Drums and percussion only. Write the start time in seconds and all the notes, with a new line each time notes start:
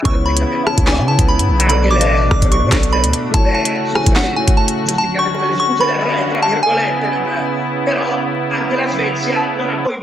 0.05 kick, closed hi-hat
0.37 closed hi-hat
0.67 cross-stick
0.78 kick, closed hi-hat
0.87 snare, clap
1.19 kick, closed hi-hat
1.39 closed hi-hat
1.60 closed hi-hat
1.70 closed hi-hat
2.01 closed hi-hat
2.31 kick, cross-stick
2.42 kick, closed hi-hat
2.52 closed hi-hat
2.72 kick, cross-stick, snare, clap, closed hi-hat
2.83 closed hi-hat
3.04 closed hi-hat
3.13 closed hi-hat
3.34 kick, closed hi-hat
3.65 closed hi-hat
3.95 cross-stick
4.06 kick, closed hi-hat
4.16 snare, clap
4.48 kick, closed hi-hat
4.68 closed hi-hat
4.89 closed hi-hat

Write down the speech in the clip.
tant'è che abbiamo avuto anche le, tra virgolette, le, sono state giustificate come le scuse del re, tra virgolette, non, però anche la Svezia non ha poi